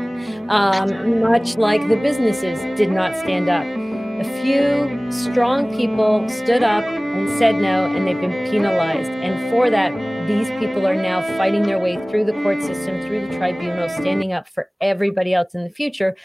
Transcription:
0.00 1.88 G1 soft
0.00 1.88 G2 soft
0.00 0.57 F3 medium
0.00 0.28 B3 medium
0.00 0.57 D4 medium
0.00 0.57 G4 medium
0.00 0.58 B4 medium
0.27 0.46 A3 medium
0.44 1.60 B3 medium
0.57 0.87 F3 soft
0.57 0.87 D4 soft
0.57 0.87 G4 soft
0.57 0.88 B4 medium
0.91 1.21 F3 soft
0.91 1.21 D4 soft
0.91 1.21 G4 soft
0.91 1.21 A4 soft
1.23 1.84 F3 medium
1.23 1.84 D4 soft
1.23 1.84 G4 medium
1.23 1.84 B4 medium
1.60 1.96 D4 medium
1.89 4.55 C2 soft
1.89 4.55 C3 soft
1.89 2.51 G3 medium
1.89 2.51 C4 medium
1.89 2.51 E4 medium
1.89 2.51 A4 medium
1.94 2.95 C4 medium
2.57 3.18 G3 medium
2.57 3.18 C4 soft
2.57 3.19 E4 soft
2.57 3.19 A4 medium
2.93 3.28 E4 medium
3.25 3.86 G3 medium
3.25 3.85 C4 medium
3.25 3.63 D4 medium
3.25 3.86 E4 medium
3.25 3.86 A4 medium
3.61 3.77 C4 medium
3.75 4.29 A3 medium
3.92 4.53 G3 medium
3.92 4.52 C4 medium
3.92 4.53 E4 medium
3.92 4.53 A4 medium
4.27 4.94 C4 medium
4.59 7.23 C2 soft
4.59 7.23 C3 medium
4.59 5.20 G3 medium
4.59 5.20 C4 medium
4.59 5.20 E4 medium
4.59 5.20 A4 medium
4.93 5.63 B3 medium
5.26 5.86 G3 medium
5.26 5.86 A3 medium
5.26 5.87 E4 medium
5.26 5.87 A4 medium
5.61 6.30 A3 medium
5.93 6.54 G3 medium
5.93 6.54 C4 medium
5.93 6.54 E4 medium
5.93 6.54 A4 medium
6.28 6.64 C4 medium
6.60 7.20 G3 medium
6.60 7.21 C4 medium
6.60 7.21 E4 medium
6.60 6.99 E4 medium
6.60 7.21 A4 medium
6.97 8.28 D4 medium
7.27 9.91 A1 soft
7.27 9.91 A2 medium
7.27 7.88 G3 medium
7.27 7.87 C4 medium
7.27 7.88 E4 medium
7.27 7.88 A4 medium
7.94 8.54 G3 medium
7.94 8.55 C4 medium
7.94 8.55 E4 medium
7.94 8.55 A4 medium
8.29 8.62 C4 medium
8.60 9.21 G3 medium
8.60 9.21 C4 medium
8.60 8.98 E4 medium
8.60 9.22 E4 medium
8.60 9.22 A4 medium
8.97 9.65 C4 medium
9.28 9.88 G3 medium
9.28 9.88 C4 medium
9.28 9.89 E4 medium
9.28 9.89 C5 medium
9.63 9.96 D4 medium
9.94 12.59 A1 soft
9.94 12.59 A2 medium
9.94 10.55 G3 medium
9.94 10.55 C4 medium
9.94 10.55 E4 medium
9.94 10.55 A4 medium
9.98 10.98 C4 medium
10.61 11.22 G3 medium
10.61 11.22 C4 medium
10.61 11.22 E4 medium
10.61 11.22 C5 medium
10.97 11.97 E4 medium
11.28 11.89 G3 medium
11.28 11.89 C4 medium
11.28 11.90 E4 medium
11.28 11.90 A4 medium
11.95 12.56 G3 medium
11.95 12.57 C4 medium
11.95 12.57 E4 medium
11.95 12.57 A4 medium
12.32 12.67 D4 medium
12.62 14.23 D2 soft
12.62 14.23 D3 medium
12.62 13.24 F3 medium
12.62 13.24 C4 medium
12.62 13.61 C4 medium
12.62 13.24 D4 soft
12.62 13.24 A4 medium
13.29 13.91 F3 medium
13.29 13.91 C4 medium
13.29 13.91 D4 medium
13.29 13.91 A4 medium
13.60 13.67 F4 medium
13.66 13.99 E4 medium
13.96 14.23 F3 medium
13.96 14.23 C4 medium
13.96 14.23 D4 medium
13.96 14.23 A4 medium

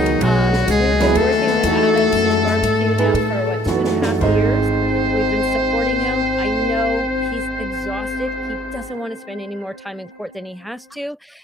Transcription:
0.00 0.19 C#2 medium
0.00 0.23 D#3 medium
0.00 0.47 F#3 medium
0.00 0.47 B3 medium
0.00 0.24 D#4 medium
0.00 0.47 F#4 medium
0.00 0.47 G#4 medium
0.06 ride soft
0.20 0.66 B1 medium
0.20 0.67 F#3 medium
0.20 0.69 F#4 loud
0.20 ride medium
0.53 snare soft
0.67 1.14 C#2 medium
0.67 1.17 G#3 medium
0.67 1.18 G#4 loud
0.67 hi-hat pedal medium
0.67 ride medium
1.00 1.14 F#3 medium
1.00 1.14 B3 medium
1.00 1.14 E4 medium
1.00 1.14 G#4 medium
1.00 snare medium
1.00 ride soft
1.15 1.62 D#2 medium
1.15 3.66 A3 medium
1.15 3.67 A4 loud
1.15 ride medium
1.31 snare soft
1.47 snare soft
1.63 2.11 E2 medium
1.63 2.40 E3 medium
1.63 2.40 A3 medium
1.63 2.40 D#4 medium
1.63 2.40 F#4 medium
1.63 hi-hat pedal medium
1.63 ride medium
1.97 ride soft
2.12 2.61 F#2 medium
2.12 ride medium
2.29 snare soft
2.46 snare soft
2.62 3.12 G#2 medium
2.62 hi-hat pedal soft
2.62 ride medium
2.98 3.12 A3 medium
2.98 3.13 D#4 medium
2.98 3.13 G#4 medium
2.98 3.13 B4 medium
2.98 ride soft
3.14 3.65 A2 medium
3.14 ride medium
3.66 4.18 F#2 medium
3.66 4.21 E3 medium
3.66 4.21 A3 medium
3.66 4.21 D#4 medium
3.66 4.21 F#4 medium
3.66 snare soft
3.66 hi-hat pedal soft
3.84 snare soft
4.02 snare medium
4.21 8.84 G#1 medium
4.21 8.88 G#2 medium
4.21 8.89 G#3 medium
4.21 8.85 C4 medium
4.21 8.90 D#4 medium
4.21 8.86 C5 medium
4.21 8.90 C5 medium
4.21 8.91 D#5 medium
4.21 kick medium
4.21 crash medium
4.59 cymbal swell soft

